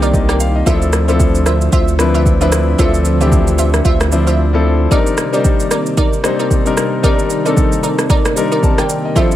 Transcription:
Already playing: sub bass C2, analog synth pad C3 D#3 A#3 D5, grand piano D#3 A#3 C4 D4 F4 G4
0.02 synth pluck D#4 A#4 D5, shaker
0.14 grand piano D#5, kick, shaker
0.28 synth pluck D#4 A#4 D5, grand piano G5, cross-stick, shaker
0.40 grand piano F5, shaker
0.56 grand piano D#5
0.66 sub bass D2, analog synth pad D3 F3 C4 E5, grand piano F3 C4 D4 E4 A4, synth pluck F4 C5 E5, kick, shaker
0.82 shaker
0.93 cross-stick, shaker
1.08 grand piano F3 C4 D4 E4 A4, synth pluck F4 C5 E5, shaker
1.20 kick, shaker
1.35 shaker
1.46 synth pluck F4 C5 E5, cross-stick, shaker
1.61 shaker
1.72 sub bass D2, synth pluck F4 C5 E5, kick, shaker
1.88 shaker
1.99 grand piano F3 C4 D4 E4 B4, cross-stick, shaker
2.14 synth pluck F4 C5 E5, shaker
2.26 kick, shaker
2.41 grand piano F3 C4 D4 E4 B4, synth pluck F4 C5 E5, shaker
2.52 cross-stick, shaker
2.78 sub bass D2, grand piano F3 C4 D4 E4 A4, synth pluck F4 C5 E5, kick, shaker
2.94 shaker
3.05 shaker
3.20 grand piano E3 C4 D4 E4 G4, synth pluck F4 C5 E5, shaker
3.27 grand piano F3
3.32 kick, shaker
3.47 shaker
3.58 synth pluck F4 C5 E5, shaker
3.74 cross-stick, shaker
3.85 sub bass D2, synth pluck F4 C5 E5, kick, shaker
4.00 cross-stick, shaker
4.11 grand piano F3 C4 D4 E4 C5, shaker
4.27 synth pluck F4 C5 E5, shaker
4.53 grand piano F3 C4 D4 E4 A4
4.91 analog synth pad C3 D#3 A#3 D5, grand piano G3 C4 D4 D#4 A#4, synth pluck D#4 A#4 D5, kick, shaker
5.07 shaker
5.17 cross-stick, shaker
5.32 grand piano G3 C4 D4 D#4 C5, synth pluck D#4 A#4 D5, shaker
5.45 kick, shaker
5.60 shaker
5.71 synth pluck D#4 A#4 D5, cross-stick, shaker
5.86 shaker
5.97 synth pluck D#4 A#4 D5, kick, shaker
6.13 shaker
6.23 grand piano G3 C4 D4 D#4 C5, cross-stick, shaker
6.39 synth pluck D#4 A#4 D5, shaker
6.51 kick, shaker
6.65 grand piano G3 C4 D4 D#4 A#4, shaker
6.77 cross-stick, shaker
7.03 grand piano G3 C4 D4 D#4 A#4, analog synth pad G3, synth pluck D#4 A#4 D5, kick, shaker
7.19 shaker
7.30 shaker
7.45 grand piano G3 C4 D4 D#4 A4, synth pluck D#4 A#4 D5, shaker
7.57 kick, shaker
7.72 shaker
7.83 synth pluck D#4 A#4 D5, shaker
7.99 cross-stick, shaker
8.10 synth pluck D#4 A#4 D5, kick, shaker
8.25 cross-stick, shaker
8.36 grand piano G3 C4 D4 D#4 A#4, shaker
8.52 synth pluck D#4 A#4 D5, shaker
8.63 grand piano A5, kick, shaker
8.78 synth pluck D#4 A#4 D5, grand piano G5, cross-stick, shaker
8.89 shaker
9.05 grand piano D#5
9.15 analog synth pad D3 F3 E5, grand piano F3 C4 D4 E4 A4, synth pluck F4 C5 E5, kick, shaker
9.31 shaker

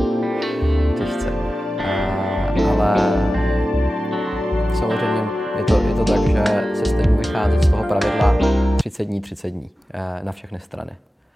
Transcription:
Already playing: clean electric guitar A#2 A#3, fm electric piano A#3 C4 D4 F4 G4 A4, ambient pad F4 D5 A5
0.23 clean electric guitar G3
0.42 clean electric guitar A3
0.62 sub bass D2
1.01 sub bass F1, clean electric guitar F3
1.20 sub bass F1
1.79 sub bass D1, clean electric guitar F3 A3 D4
1.98 sub bass D1
2.37 sub bass G1
2.55 sub bass A1, clean electric guitar A2, fm electric piano F#3 C4 D4 E4 A4, ambient pad F#4 C6
2.95 sub bass A1, fm electric piano F#3 C4 D4 E4 A4
3.15 sub bass A1
3.34 sub bass A#1, clean electric guitar C4
3.73 sub bass C2
4.12 clean electric guitar F#3
4.32 sub bass A1
4.51 sub bass A1
4.90 clean electric guitar F#3 C4 D4
5.67 sub bass G1, clean electric guitar G2, fm electric piano G3 A#3 D4 F4 A4, ambient pad F4 G5, kick, closed hi-hat
6.06 fm electric piano G3 A#3 D4 F4 G4, closed hi-hat
6.16 fm electric piano A4
6.26 kick
6.46 clean electric guitar A#3, finger snap, closed hi-hat
6.85 sub bass A#1, closed hi-hat
7.04 kick
7.24 sub bass D2, clean electric guitar F3, closed hi-hat
7.43 sub bass D2
7.63 kick, closed hi-hat
7.83 fm electric piano F5
8.01 sub bass A#1, clean electric guitar F3 A#3 D4, fm electric piano D5, finger snap, closed hi-hat
8.21 sub bass A#1, fm electric piano A#4, kick
8.40 sub bass C2, clean electric guitar C3, fm electric piano G3 C4 D4 E4 A#4, ambient pad E4 C5

